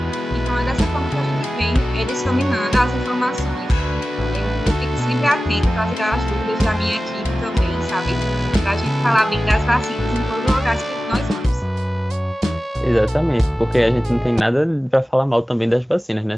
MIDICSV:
0, 0, Header, 1, 7, 480
1, 0, Start_track
1, 0, Tempo, 646552
1, 1304, Time_signature, 6, 3, 24, 8
1, 10692, End_track
2, 0, Start_track
2, 0, Title_t, "Glockenspiel"
2, 0, Program_c, 0, 9
2, 0, Note_on_c, 0, 83, 79
2, 563, Note_off_c, 0, 83, 0
2, 597, Note_on_c, 0, 81, 70
2, 1070, Note_off_c, 0, 81, 0
2, 1077, Note_on_c, 0, 80, 73
2, 1311, Note_off_c, 0, 80, 0
2, 1315, Note_on_c, 0, 81, 75
2, 1550, Note_off_c, 0, 81, 0
2, 1565, Note_on_c, 0, 83, 75
2, 1794, Note_on_c, 0, 85, 84
2, 1795, Note_off_c, 0, 83, 0
2, 2029, Note_off_c, 0, 85, 0
2, 2036, Note_on_c, 0, 83, 71
2, 2570, Note_off_c, 0, 83, 0
2, 2749, Note_on_c, 0, 83, 81
2, 3436, Note_off_c, 0, 83, 0
2, 3459, Note_on_c, 0, 81, 75
2, 3941, Note_off_c, 0, 81, 0
2, 3941, Note_on_c, 0, 80, 74
2, 4182, Note_off_c, 0, 80, 0
2, 4187, Note_on_c, 0, 81, 84
2, 4902, Note_on_c, 0, 84, 68
2, 4903, Note_off_c, 0, 81, 0
2, 5411, Note_off_c, 0, 84, 0
2, 5603, Note_on_c, 0, 83, 90
2, 6300, Note_off_c, 0, 83, 0
2, 6335, Note_on_c, 0, 81, 72
2, 6804, Note_on_c, 0, 80, 75
2, 6816, Note_off_c, 0, 81, 0
2, 7049, Note_on_c, 0, 81, 81
2, 7051, Note_off_c, 0, 80, 0
2, 7773, Note_off_c, 0, 81, 0
2, 7773, Note_on_c, 0, 86, 73
2, 8316, Note_off_c, 0, 86, 0
2, 10692, End_track
3, 0, Start_track
3, 0, Title_t, "Trumpet"
3, 0, Program_c, 1, 56
3, 0, Note_on_c, 1, 71, 90
3, 593, Note_on_c, 1, 69, 97
3, 604, Note_off_c, 1, 71, 0
3, 1060, Note_on_c, 1, 68, 82
3, 1071, Note_off_c, 1, 69, 0
3, 1302, Note_on_c, 1, 69, 82
3, 1313, Note_off_c, 1, 68, 0
3, 1544, Note_on_c, 1, 71, 92
3, 1555, Note_off_c, 1, 69, 0
3, 1786, Note_on_c, 1, 73, 90
3, 1797, Note_off_c, 1, 71, 0
3, 2029, Note_on_c, 1, 71, 98
3, 2040, Note_off_c, 1, 73, 0
3, 2567, Note_off_c, 1, 71, 0
3, 2750, Note_on_c, 1, 71, 90
3, 3487, Note_on_c, 1, 69, 105
3, 3498, Note_off_c, 1, 71, 0
3, 3952, Note_on_c, 1, 68, 86
3, 3963, Note_off_c, 1, 69, 0
3, 4193, Note_on_c, 1, 69, 84
3, 4204, Note_off_c, 1, 68, 0
3, 4892, Note_off_c, 1, 69, 0
3, 4897, Note_on_c, 1, 72, 96
3, 5408, Note_off_c, 1, 72, 0
3, 5621, Note_on_c, 1, 71, 102
3, 6349, Note_on_c, 1, 69, 109
3, 6360, Note_off_c, 1, 71, 0
3, 6813, Note_on_c, 1, 68, 92
3, 6825, Note_off_c, 1, 69, 0
3, 7055, Note_on_c, 1, 69, 92
3, 7066, Note_off_c, 1, 68, 0
3, 7772, Note_on_c, 1, 74, 109
3, 7783, Note_off_c, 1, 69, 0
3, 8315, Note_off_c, 1, 74, 0
3, 8505, Note_on_c, 1, 71, 78
3, 8990, Note_on_c, 1, 73, 80
3, 9001, Note_off_c, 1, 71, 0
3, 9221, Note_off_c, 1, 73, 0
3, 9226, Note_on_c, 1, 73, 92
3, 9710, Note_on_c, 1, 69, 82
3, 9721, Note_off_c, 1, 73, 0
3, 10432, Note_on_c, 1, 68, 83
3, 10443, Note_off_c, 1, 69, 0
3, 10683, Note_off_c, 1, 68, 0
3, 10692, End_track
4, 0, Start_track
4, 0, Title_t, "Overdriven electric guitar"
4, 0, Program_c, 2, 29
4, 85, Note_on_c, 2, 64, 72
4, 93, Note_on_c, 2, 59, 62
4, 108, Note_on_c, 2, 56, 63
4, 555, Note_off_c, 2, 64, 0
4, 567, Note_off_c, 2, 59, 0
4, 574, Note_off_c, 2, 56, 0
4, 1050, Note_on_c, 2, 64, 75
4, 1064, Note_on_c, 2, 59, 71
4, 1079, Note_on_c, 2, 56, 58
4, 1282, Note_off_c, 2, 64, 0
4, 1290, Note_off_c, 2, 59, 0
4, 1297, Note_off_c, 2, 56, 0
4, 1537, Note_on_c, 2, 66, 71
4, 1549, Note_on_c, 2, 62, 69
4, 1561, Note_on_c, 2, 59, 58
4, 1999, Note_off_c, 2, 66, 0
4, 2006, Note_off_c, 2, 62, 0
4, 2012, Note_off_c, 2, 59, 0
4, 2493, Note_on_c, 2, 66, 72
4, 2509, Note_on_c, 2, 62, 67
4, 2516, Note_on_c, 2, 59, 63
4, 2724, Note_off_c, 2, 66, 0
4, 2732, Note_off_c, 2, 62, 0
4, 2736, Note_off_c, 2, 59, 0
4, 2979, Note_on_c, 2, 66, 65
4, 2992, Note_on_c, 2, 62, 59
4, 3002, Note_on_c, 2, 57, 64
4, 3449, Note_off_c, 2, 66, 0
4, 3461, Note_off_c, 2, 62, 0
4, 3463, Note_off_c, 2, 57, 0
4, 3937, Note_on_c, 2, 66, 77
4, 3950, Note_on_c, 2, 62, 68
4, 3960, Note_on_c, 2, 57, 58
4, 4165, Note_off_c, 2, 66, 0
4, 4172, Note_off_c, 2, 62, 0
4, 4177, Note_off_c, 2, 57, 0
4, 4423, Note_on_c, 2, 65, 70
4, 4438, Note_on_c, 2, 60, 67
4, 4447, Note_on_c, 2, 57, 56
4, 4888, Note_off_c, 2, 65, 0
4, 4897, Note_off_c, 2, 60, 0
4, 4905, Note_off_c, 2, 57, 0
4, 5382, Note_on_c, 2, 65, 75
4, 5390, Note_on_c, 2, 60, 67
4, 5406, Note_on_c, 2, 57, 59
4, 5606, Note_off_c, 2, 65, 0
4, 5611, Note_off_c, 2, 60, 0
4, 5618, Note_off_c, 2, 57, 0
4, 5860, Note_on_c, 2, 64, 71
4, 5874, Note_on_c, 2, 59, 66
4, 5881, Note_on_c, 2, 56, 62
4, 6324, Note_off_c, 2, 64, 0
4, 6331, Note_off_c, 2, 59, 0
4, 6341, Note_off_c, 2, 56, 0
4, 6803, Note_on_c, 2, 64, 83
4, 6823, Note_on_c, 2, 59, 78
4, 6828, Note_on_c, 2, 56, 66
4, 7036, Note_off_c, 2, 64, 0
4, 7046, Note_off_c, 2, 59, 0
4, 7049, Note_off_c, 2, 56, 0
4, 7053, Note_on_c, 2, 54, 104
4, 7286, Note_on_c, 2, 62, 74
4, 7301, Note_on_c, 2, 57, 69
4, 7306, Note_off_c, 2, 54, 0
4, 7315, Note_on_c, 2, 54, 56
4, 7766, Note_off_c, 2, 62, 0
4, 7773, Note_off_c, 2, 57, 0
4, 7777, Note_off_c, 2, 54, 0
4, 7786, Note_on_c, 2, 54, 76
4, 8003, Note_off_c, 2, 54, 0
4, 8012, Note_on_c, 2, 54, 69
4, 8247, Note_on_c, 2, 62, 74
4, 8258, Note_off_c, 2, 54, 0
4, 8261, Note_on_c, 2, 57, 68
4, 8267, Note_on_c, 2, 54, 56
4, 8478, Note_off_c, 2, 62, 0
4, 8485, Note_off_c, 2, 57, 0
4, 8489, Note_off_c, 2, 54, 0
4, 10692, End_track
5, 0, Start_track
5, 0, Title_t, "Overdriven electric guitar"
5, 0, Program_c, 3, 29
5, 0, Note_on_c, 3, 40, 100
5, 0, Note_on_c, 3, 47, 101
5, 0, Note_on_c, 3, 52, 100
5, 0, Note_on_c, 3, 56, 106
5, 0, Note_on_c, 3, 59, 104
5, 0, Note_on_c, 3, 64, 112
5, 329, Note_off_c, 3, 52, 0
5, 334, Note_off_c, 3, 56, 0
5, 338, Note_on_c, 3, 52, 72
5, 343, Note_on_c, 3, 56, 80
5, 346, Note_off_c, 3, 59, 0
5, 346, Note_off_c, 3, 64, 0
5, 349, Note_on_c, 3, 59, 89
5, 355, Note_on_c, 3, 64, 90
5, 565, Note_off_c, 3, 64, 0
5, 568, Note_off_c, 3, 59, 0
5, 572, Note_off_c, 3, 56, 0
5, 574, Note_on_c, 3, 64, 82
5, 577, Note_off_c, 3, 40, 0
5, 577, Note_off_c, 3, 52, 0
5, 577, Note_on_c, 3, 59, 89
5, 578, Note_off_c, 3, 47, 0
5, 581, Note_on_c, 3, 56, 93
5, 586, Note_on_c, 3, 52, 73
5, 587, Note_on_c, 3, 47, 78
5, 589, Note_on_c, 3, 40, 76
5, 807, Note_off_c, 3, 52, 0
5, 811, Note_off_c, 3, 56, 0
5, 816, Note_on_c, 3, 52, 83
5, 820, Note_on_c, 3, 56, 83
5, 822, Note_off_c, 3, 59, 0
5, 825, Note_off_c, 3, 64, 0
5, 831, Note_on_c, 3, 59, 86
5, 834, Note_on_c, 3, 64, 91
5, 1066, Note_off_c, 3, 47, 0
5, 1067, Note_off_c, 3, 40, 0
5, 1286, Note_off_c, 3, 52, 0
5, 1288, Note_off_c, 3, 56, 0
5, 1293, Note_off_c, 3, 59, 0
5, 1295, Note_off_c, 3, 64, 0
5, 1297, Note_on_c, 3, 47, 93
5, 1303, Note_on_c, 3, 54, 92
5, 1306, Note_on_c, 3, 59, 97
5, 1311, Note_on_c, 3, 62, 92
5, 1313, Note_on_c, 3, 66, 105
5, 1776, Note_off_c, 3, 54, 0
5, 1779, Note_on_c, 3, 54, 74
5, 1780, Note_off_c, 3, 59, 0
5, 1786, Note_off_c, 3, 62, 0
5, 1789, Note_on_c, 3, 59, 75
5, 1789, Note_on_c, 3, 62, 90
5, 1796, Note_off_c, 3, 66, 0
5, 1799, Note_on_c, 3, 66, 90
5, 2004, Note_off_c, 3, 66, 0
5, 2006, Note_off_c, 3, 62, 0
5, 2010, Note_off_c, 3, 59, 0
5, 2013, Note_on_c, 3, 66, 89
5, 2015, Note_on_c, 3, 62, 86
5, 2017, Note_off_c, 3, 54, 0
5, 2018, Note_off_c, 3, 47, 0
5, 2019, Note_on_c, 3, 59, 76
5, 2026, Note_on_c, 3, 54, 81
5, 2027, Note_on_c, 3, 47, 75
5, 2252, Note_off_c, 3, 54, 0
5, 2253, Note_off_c, 3, 59, 0
5, 2261, Note_on_c, 3, 54, 71
5, 2262, Note_on_c, 3, 59, 73
5, 2263, Note_off_c, 3, 62, 0
5, 2267, Note_off_c, 3, 66, 0
5, 2272, Note_on_c, 3, 62, 74
5, 2276, Note_on_c, 3, 66, 89
5, 2506, Note_off_c, 3, 47, 0
5, 2728, Note_off_c, 3, 54, 0
5, 2729, Note_off_c, 3, 59, 0
5, 2734, Note_off_c, 3, 62, 0
5, 2734, Note_on_c, 3, 50, 89
5, 2736, Note_off_c, 3, 66, 0
5, 2740, Note_on_c, 3, 57, 89
5, 2749, Note_on_c, 3, 62, 109
5, 2753, Note_on_c, 3, 66, 97
5, 3207, Note_off_c, 3, 50, 0
5, 3216, Note_on_c, 3, 50, 77
5, 3217, Note_off_c, 3, 62, 0
5, 3222, Note_off_c, 3, 57, 0
5, 3223, Note_off_c, 3, 66, 0
5, 3225, Note_on_c, 3, 57, 79
5, 3226, Note_on_c, 3, 62, 86
5, 3232, Note_on_c, 3, 66, 77
5, 3448, Note_off_c, 3, 66, 0
5, 3456, Note_on_c, 3, 66, 99
5, 3457, Note_off_c, 3, 62, 0
5, 3463, Note_off_c, 3, 57, 0
5, 3464, Note_off_c, 3, 50, 0
5, 3466, Note_on_c, 3, 62, 91
5, 3472, Note_on_c, 3, 57, 82
5, 3473, Note_on_c, 3, 50, 82
5, 3689, Note_off_c, 3, 50, 0
5, 3694, Note_off_c, 3, 57, 0
5, 3698, Note_on_c, 3, 50, 78
5, 3700, Note_off_c, 3, 62, 0
5, 3703, Note_on_c, 3, 57, 76
5, 3709, Note_off_c, 3, 66, 0
5, 3709, Note_on_c, 3, 62, 72
5, 3718, Note_on_c, 3, 66, 90
5, 4166, Note_off_c, 3, 50, 0
5, 4168, Note_off_c, 3, 57, 0
5, 4171, Note_off_c, 3, 62, 0
5, 4175, Note_off_c, 3, 66, 0
5, 4183, Note_on_c, 3, 41, 99
5, 4188, Note_on_c, 3, 48, 102
5, 4189, Note_on_c, 3, 53, 90
5, 4189, Note_on_c, 3, 57, 98
5, 4194, Note_on_c, 3, 60, 104
5, 4198, Note_on_c, 3, 65, 100
5, 4649, Note_off_c, 3, 53, 0
5, 4656, Note_off_c, 3, 57, 0
5, 4658, Note_on_c, 3, 53, 77
5, 4659, Note_off_c, 3, 60, 0
5, 4665, Note_on_c, 3, 57, 84
5, 4668, Note_off_c, 3, 65, 0
5, 4668, Note_on_c, 3, 60, 83
5, 4677, Note_on_c, 3, 65, 93
5, 4883, Note_off_c, 3, 65, 0
5, 4889, Note_off_c, 3, 60, 0
5, 4892, Note_on_c, 3, 65, 96
5, 4894, Note_off_c, 3, 57, 0
5, 4896, Note_off_c, 3, 53, 0
5, 4898, Note_off_c, 3, 48, 0
5, 4898, Note_on_c, 3, 60, 87
5, 4899, Note_off_c, 3, 41, 0
5, 4903, Note_on_c, 3, 57, 91
5, 4905, Note_on_c, 3, 53, 89
5, 4907, Note_on_c, 3, 48, 78
5, 4908, Note_on_c, 3, 41, 82
5, 5124, Note_off_c, 3, 53, 0
5, 5133, Note_on_c, 3, 53, 76
5, 5134, Note_off_c, 3, 57, 0
5, 5139, Note_off_c, 3, 60, 0
5, 5142, Note_on_c, 3, 57, 85
5, 5143, Note_off_c, 3, 65, 0
5, 5148, Note_on_c, 3, 60, 86
5, 5152, Note_on_c, 3, 65, 81
5, 5383, Note_off_c, 3, 48, 0
5, 5384, Note_off_c, 3, 41, 0
5, 5601, Note_off_c, 3, 53, 0
5, 5606, Note_off_c, 3, 57, 0
5, 5608, Note_on_c, 3, 40, 95
5, 5608, Note_on_c, 3, 47, 89
5, 5609, Note_off_c, 3, 60, 0
5, 5611, Note_off_c, 3, 65, 0
5, 5615, Note_on_c, 3, 56, 105
5, 5617, Note_on_c, 3, 52, 99
5, 5624, Note_on_c, 3, 59, 106
5, 5627, Note_on_c, 3, 64, 107
5, 6071, Note_off_c, 3, 52, 0
5, 6080, Note_on_c, 3, 52, 81
5, 6081, Note_off_c, 3, 56, 0
5, 6085, Note_off_c, 3, 59, 0
5, 6090, Note_on_c, 3, 56, 86
5, 6091, Note_off_c, 3, 64, 0
5, 6094, Note_on_c, 3, 59, 81
5, 6100, Note_on_c, 3, 64, 78
5, 6316, Note_off_c, 3, 64, 0
5, 6323, Note_off_c, 3, 59, 0
5, 6325, Note_on_c, 3, 64, 95
5, 6327, Note_off_c, 3, 56, 0
5, 6331, Note_off_c, 3, 52, 0
5, 6332, Note_on_c, 3, 59, 98
5, 6333, Note_off_c, 3, 40, 0
5, 6333, Note_off_c, 3, 47, 0
5, 6336, Note_on_c, 3, 56, 86
5, 6340, Note_on_c, 3, 52, 79
5, 6342, Note_on_c, 3, 47, 85
5, 6345, Note_on_c, 3, 40, 77
5, 6556, Note_off_c, 3, 52, 0
5, 6561, Note_off_c, 3, 56, 0
5, 6565, Note_on_c, 3, 52, 82
5, 6568, Note_off_c, 3, 59, 0
5, 6569, Note_on_c, 3, 56, 80
5, 6573, Note_off_c, 3, 64, 0
5, 6577, Note_on_c, 3, 59, 90
5, 6582, Note_on_c, 3, 64, 90
5, 6820, Note_off_c, 3, 47, 0
5, 6821, Note_off_c, 3, 40, 0
5, 7037, Note_off_c, 3, 52, 0
5, 7039, Note_off_c, 3, 56, 0
5, 7043, Note_off_c, 3, 59, 0
5, 7045, Note_off_c, 3, 64, 0
5, 7046, Note_on_c, 3, 50, 87
5, 7053, Note_on_c, 3, 57, 109
5, 7058, Note_on_c, 3, 62, 106
5, 7062, Note_on_c, 3, 66, 120
5, 7517, Note_off_c, 3, 50, 0
5, 7526, Note_off_c, 3, 57, 0
5, 7526, Note_on_c, 3, 50, 84
5, 7530, Note_off_c, 3, 62, 0
5, 7533, Note_off_c, 3, 66, 0
5, 7535, Note_on_c, 3, 57, 80
5, 7539, Note_on_c, 3, 62, 69
5, 7542, Note_on_c, 3, 66, 79
5, 7760, Note_off_c, 3, 66, 0
5, 7768, Note_off_c, 3, 62, 0
5, 7768, Note_on_c, 3, 66, 88
5, 7772, Note_off_c, 3, 57, 0
5, 7777, Note_on_c, 3, 62, 91
5, 7780, Note_off_c, 3, 50, 0
5, 7781, Note_on_c, 3, 57, 76
5, 7789, Note_on_c, 3, 50, 76
5, 8003, Note_off_c, 3, 50, 0
5, 8009, Note_off_c, 3, 57, 0
5, 8011, Note_on_c, 3, 50, 80
5, 8015, Note_off_c, 3, 62, 0
5, 8018, Note_on_c, 3, 57, 75
5, 8022, Note_off_c, 3, 66, 0
5, 8024, Note_on_c, 3, 62, 81
5, 8031, Note_on_c, 3, 66, 77
5, 8481, Note_off_c, 3, 50, 0
5, 8484, Note_off_c, 3, 57, 0
5, 8487, Note_off_c, 3, 62, 0
5, 8491, Note_off_c, 3, 66, 0
5, 10692, End_track
6, 0, Start_track
6, 0, Title_t, "Picked electric bass"
6, 0, Program_c, 4, 34
6, 229, Note_on_c, 4, 35, 95
6, 531, Note_off_c, 4, 35, 0
6, 584, Note_on_c, 4, 40, 89
6, 787, Note_off_c, 4, 40, 0
6, 833, Note_on_c, 4, 49, 82
6, 1032, Note_off_c, 4, 49, 0
6, 1191, Note_on_c, 4, 40, 91
6, 1290, Note_off_c, 4, 40, 0
6, 1308, Note_on_c, 4, 35, 98
6, 1509, Note_off_c, 4, 35, 0
6, 1671, Note_on_c, 4, 42, 83
6, 1871, Note_off_c, 4, 42, 0
6, 2027, Note_on_c, 4, 35, 91
6, 2228, Note_off_c, 4, 35, 0
6, 2513, Note_on_c, 4, 37, 86
6, 2611, Note_off_c, 4, 37, 0
6, 2747, Note_on_c, 4, 38, 104
6, 2948, Note_off_c, 4, 38, 0
6, 3106, Note_on_c, 4, 33, 99
6, 3409, Note_off_c, 4, 33, 0
6, 3463, Note_on_c, 4, 38, 84
6, 3666, Note_off_c, 4, 38, 0
6, 3696, Note_on_c, 4, 47, 80
6, 3902, Note_off_c, 4, 47, 0
6, 4052, Note_on_c, 4, 40, 89
6, 4158, Note_off_c, 4, 40, 0
6, 4185, Note_on_c, 4, 41, 106
6, 4387, Note_off_c, 4, 41, 0
6, 4544, Note_on_c, 4, 36, 83
6, 4745, Note_off_c, 4, 36, 0
6, 4901, Note_on_c, 4, 41, 89
6, 5103, Note_off_c, 4, 41, 0
6, 5382, Note_on_c, 4, 36, 92
6, 5483, Note_off_c, 4, 36, 0
6, 5620, Note_on_c, 4, 40, 121
6, 5822, Note_off_c, 4, 40, 0
6, 5981, Note_on_c, 4, 35, 102
6, 6284, Note_off_c, 4, 35, 0
6, 6339, Note_on_c, 4, 40, 89
6, 6541, Note_off_c, 4, 40, 0
6, 6574, Note_on_c, 4, 49, 87
6, 6778, Note_off_c, 4, 49, 0
6, 6935, Note_on_c, 4, 33, 83
6, 7038, Note_off_c, 4, 33, 0
6, 7057, Note_on_c, 4, 38, 105
6, 7260, Note_off_c, 4, 38, 0
6, 7414, Note_on_c, 4, 33, 89
6, 7618, Note_off_c, 4, 33, 0
6, 7777, Note_on_c, 4, 38, 83
6, 7980, Note_off_c, 4, 38, 0
6, 8258, Note_on_c, 4, 33, 91
6, 8360, Note_off_c, 4, 33, 0
6, 8496, Note_on_c, 4, 35, 89
6, 8598, Note_off_c, 4, 35, 0
6, 8625, Note_on_c, 4, 42, 76
6, 9130, Note_off_c, 4, 42, 0
6, 9223, Note_on_c, 4, 40, 78
6, 9324, Note_off_c, 4, 40, 0
6, 9468, Note_on_c, 4, 35, 74
6, 9872, Note_off_c, 4, 35, 0
6, 9945, Note_on_c, 4, 38, 85
6, 10046, Note_off_c, 4, 38, 0
6, 10066, Note_on_c, 4, 33, 74
6, 10574, Note_off_c, 4, 33, 0
6, 10692, End_track
7, 0, Start_track
7, 0, Title_t, "Drums"
7, 98, Note_on_c, 9, 51, 72
7, 172, Note_off_c, 9, 51, 0
7, 340, Note_on_c, 9, 51, 68
7, 414, Note_off_c, 9, 51, 0
7, 582, Note_on_c, 9, 36, 76
7, 584, Note_on_c, 9, 51, 97
7, 593, Note_on_c, 9, 38, 114
7, 656, Note_off_c, 9, 36, 0
7, 659, Note_off_c, 9, 51, 0
7, 667, Note_off_c, 9, 38, 0
7, 828, Note_on_c, 9, 51, 74
7, 902, Note_off_c, 9, 51, 0
7, 1067, Note_on_c, 9, 51, 79
7, 1141, Note_off_c, 9, 51, 0
7, 1302, Note_on_c, 9, 51, 101
7, 1304, Note_on_c, 9, 36, 112
7, 1376, Note_off_c, 9, 51, 0
7, 1378, Note_off_c, 9, 36, 0
7, 1548, Note_on_c, 9, 51, 78
7, 1622, Note_off_c, 9, 51, 0
7, 1786, Note_on_c, 9, 51, 73
7, 1860, Note_off_c, 9, 51, 0
7, 2025, Note_on_c, 9, 51, 100
7, 2026, Note_on_c, 9, 36, 79
7, 2033, Note_on_c, 9, 38, 106
7, 2099, Note_off_c, 9, 51, 0
7, 2100, Note_off_c, 9, 36, 0
7, 2107, Note_off_c, 9, 38, 0
7, 2267, Note_on_c, 9, 51, 71
7, 2341, Note_off_c, 9, 51, 0
7, 2507, Note_on_c, 9, 51, 77
7, 2582, Note_off_c, 9, 51, 0
7, 2746, Note_on_c, 9, 36, 115
7, 2750, Note_on_c, 9, 49, 95
7, 2820, Note_off_c, 9, 36, 0
7, 2824, Note_off_c, 9, 49, 0
7, 2986, Note_on_c, 9, 51, 66
7, 3060, Note_off_c, 9, 51, 0
7, 3227, Note_on_c, 9, 51, 65
7, 3302, Note_off_c, 9, 51, 0
7, 3463, Note_on_c, 9, 36, 76
7, 3463, Note_on_c, 9, 51, 93
7, 3472, Note_on_c, 9, 38, 107
7, 3537, Note_off_c, 9, 36, 0
7, 3538, Note_off_c, 9, 51, 0
7, 3546, Note_off_c, 9, 38, 0
7, 3702, Note_on_c, 9, 51, 71
7, 3777, Note_off_c, 9, 51, 0
7, 3943, Note_on_c, 9, 51, 66
7, 4017, Note_off_c, 9, 51, 0
7, 4182, Note_on_c, 9, 36, 110
7, 4182, Note_on_c, 9, 51, 96
7, 4256, Note_off_c, 9, 36, 0
7, 4256, Note_off_c, 9, 51, 0
7, 4427, Note_on_c, 9, 51, 73
7, 4502, Note_off_c, 9, 51, 0
7, 4662, Note_on_c, 9, 51, 61
7, 4736, Note_off_c, 9, 51, 0
7, 4901, Note_on_c, 9, 36, 87
7, 4902, Note_on_c, 9, 51, 103
7, 4910, Note_on_c, 9, 38, 113
7, 4975, Note_off_c, 9, 36, 0
7, 4976, Note_off_c, 9, 51, 0
7, 4984, Note_off_c, 9, 38, 0
7, 5144, Note_on_c, 9, 51, 67
7, 5219, Note_off_c, 9, 51, 0
7, 5384, Note_on_c, 9, 51, 76
7, 5459, Note_off_c, 9, 51, 0
7, 5618, Note_on_c, 9, 36, 109
7, 5621, Note_on_c, 9, 51, 100
7, 5692, Note_off_c, 9, 36, 0
7, 5695, Note_off_c, 9, 51, 0
7, 5857, Note_on_c, 9, 51, 84
7, 5931, Note_off_c, 9, 51, 0
7, 6098, Note_on_c, 9, 51, 71
7, 6173, Note_off_c, 9, 51, 0
7, 6337, Note_on_c, 9, 36, 88
7, 6341, Note_on_c, 9, 51, 101
7, 6350, Note_on_c, 9, 38, 118
7, 6411, Note_off_c, 9, 36, 0
7, 6416, Note_off_c, 9, 51, 0
7, 6424, Note_off_c, 9, 38, 0
7, 6577, Note_on_c, 9, 51, 72
7, 6651, Note_off_c, 9, 51, 0
7, 6817, Note_on_c, 9, 51, 73
7, 6891, Note_off_c, 9, 51, 0
7, 7056, Note_on_c, 9, 36, 111
7, 7057, Note_on_c, 9, 51, 97
7, 7130, Note_off_c, 9, 36, 0
7, 7131, Note_off_c, 9, 51, 0
7, 7301, Note_on_c, 9, 51, 73
7, 7375, Note_off_c, 9, 51, 0
7, 7540, Note_on_c, 9, 51, 66
7, 7614, Note_off_c, 9, 51, 0
7, 7777, Note_on_c, 9, 36, 79
7, 7779, Note_on_c, 9, 51, 97
7, 7787, Note_on_c, 9, 38, 121
7, 7851, Note_off_c, 9, 36, 0
7, 7854, Note_off_c, 9, 51, 0
7, 7862, Note_off_c, 9, 38, 0
7, 8020, Note_on_c, 9, 51, 68
7, 8094, Note_off_c, 9, 51, 0
7, 8266, Note_on_c, 9, 38, 71
7, 8340, Note_off_c, 9, 38, 0
7, 8388, Note_on_c, 9, 38, 91
7, 8462, Note_off_c, 9, 38, 0
7, 8496, Note_on_c, 9, 42, 80
7, 8498, Note_on_c, 9, 36, 88
7, 8570, Note_off_c, 9, 42, 0
7, 8572, Note_off_c, 9, 36, 0
7, 8738, Note_on_c, 9, 42, 64
7, 8813, Note_off_c, 9, 42, 0
7, 8985, Note_on_c, 9, 42, 65
7, 9059, Note_off_c, 9, 42, 0
7, 9220, Note_on_c, 9, 42, 91
7, 9229, Note_on_c, 9, 38, 97
7, 9295, Note_off_c, 9, 42, 0
7, 9303, Note_off_c, 9, 38, 0
7, 9465, Note_on_c, 9, 42, 64
7, 9539, Note_off_c, 9, 42, 0
7, 9707, Note_on_c, 9, 42, 64
7, 9781, Note_off_c, 9, 42, 0
7, 9945, Note_on_c, 9, 36, 97
7, 9947, Note_on_c, 9, 42, 92
7, 10019, Note_off_c, 9, 36, 0
7, 10021, Note_off_c, 9, 42, 0
7, 10188, Note_on_c, 9, 42, 68
7, 10262, Note_off_c, 9, 42, 0
7, 10428, Note_on_c, 9, 42, 59
7, 10502, Note_off_c, 9, 42, 0
7, 10692, End_track
0, 0, End_of_file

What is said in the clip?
Então, é dessa forma que a gente vem é, disseminando as informações eu, eu fico sempre atenta para tirar as dúvidas da minha equipe também, sabe? Para a gente falar bem das vacinas em todos os lugares que nós vamos. Exatamente, porque a gente não tem nada para falar mal também das vacinas, né?